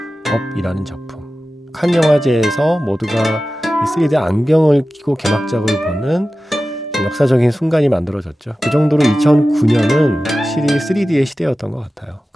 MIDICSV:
0, 0, Header, 1, 2, 480
1, 0, Start_track
1, 0, Tempo, 855920
1, 155, Time_signature, 2, 2, 24, 8
1, 1596, Tempo, 811908
1, 3516, Tempo, 837989
1, 5436, Tempo, 815217
1, 6521, End_track
2, 0, Start_track
2, 0, Title_t, "Guzheng"
2, 0, Program_c, 0, 107
2, 0, Note_on_c, 0, 52, 55
2, 0, Note_on_c, 0, 64, 72
2, 0, Note_on_c, 0, 67, 65
2, 0, Note_on_c, 0, 69, 83
2, 141, Note_on_c, 0, 48, 54
2, 145, Note_on_c, 0, 72, 72
2, 388, Note_off_c, 0, 52, 0
2, 451, Note_off_c, 0, 64, 0
2, 793, Note_off_c, 0, 69, 0
2, 1029, Note_on_c, 0, 84, 38
2, 1055, Note_on_c, 0, 81, 41
2, 1079, Note_on_c, 0, 79, 47
2, 1085, Note_on_c, 0, 76, 53
2, 1135, Note_on_c, 0, 74, 95
2, 1225, Note_off_c, 0, 67, 0
2, 1255, Note_off_c, 0, 72, 0
2, 1363, Note_on_c, 0, 72, 90
2, 1590, Note_off_c, 0, 48, 0
2, 1705, Note_off_c, 0, 84, 0
2, 1707, Note_on_c, 0, 84, 37
2, 1731, Note_off_c, 0, 81, 0
2, 1733, Note_on_c, 0, 81, 41
2, 1740, Note_off_c, 0, 79, 0
2, 1742, Note_on_c, 0, 79, 46
2, 1750, Note_off_c, 0, 76, 0
2, 1752, Note_on_c, 0, 76, 42
2, 1783, Note_off_c, 0, 74, 0
2, 1785, Note_on_c, 0, 74, 49
2, 1799, Note_off_c, 0, 72, 0
2, 1802, Note_on_c, 0, 72, 52
2, 1833, Note_on_c, 0, 69, 72
2, 2061, Note_on_c, 0, 64, 77
2, 2280, Note_off_c, 0, 64, 0
2, 2280, Note_on_c, 0, 67, 77
2, 2479, Note_off_c, 0, 84, 0
2, 2588, Note_off_c, 0, 81, 0
2, 2660, Note_off_c, 0, 79, 0
2, 2768, Note_off_c, 0, 76, 0
2, 2875, Note_off_c, 0, 74, 0
2, 2972, Note_off_c, 0, 72, 0
2, 3016, Note_on_c, 0, 55, 67
2, 3022, Note_on_c, 0, 79, 110
2, 3128, Note_off_c, 0, 69, 0
2, 3270, Note_on_c, 0, 74, 108
2, 3412, Note_off_c, 0, 74, 0
2, 3412, Note_on_c, 0, 76, 108
2, 3452, Note_off_c, 0, 67, 0
2, 3758, Note_on_c, 0, 74, 81
2, 3926, Note_off_c, 0, 79, 0
2, 4001, Note_on_c, 0, 72, 84
2, 4262, Note_off_c, 0, 76, 0
2, 4464, Note_off_c, 0, 55, 0
2, 4815, Note_off_c, 0, 74, 0
2, 4965, Note_on_c, 0, 76, 97
2, 5135, Note_off_c, 0, 72, 0
2, 5182, Note_on_c, 0, 50, 60
2, 5204, Note_on_c, 0, 74, 87
2, 5573, Note_on_c, 0, 84, 44
2, 5583, Note_on_c, 0, 81, 50
2, 5612, Note_on_c, 0, 79, 52
2, 5634, Note_off_c, 0, 76, 0
2, 5637, Note_on_c, 0, 76, 53
2, 5658, Note_off_c, 0, 74, 0
2, 5660, Note_on_c, 0, 74, 61
2, 5700, Note_on_c, 0, 72, 85
2, 5911, Note_on_c, 0, 45, 61
2, 5932, Note_off_c, 0, 81, 0
2, 5934, Note_on_c, 0, 81, 108
2, 6162, Note_off_c, 0, 79, 0
2, 6164, Note_on_c, 0, 79, 108
2, 6342, Note_off_c, 0, 84, 0
2, 6521, Note_off_c, 0, 45, 0
2, 6521, Note_off_c, 0, 50, 0
2, 6521, Note_off_c, 0, 72, 0
2, 6521, Note_off_c, 0, 74, 0
2, 6521, Note_off_c, 0, 76, 0
2, 6521, Note_off_c, 0, 79, 0
2, 6521, Note_off_c, 0, 81, 0
2, 6521, End_track
0, 0, End_of_file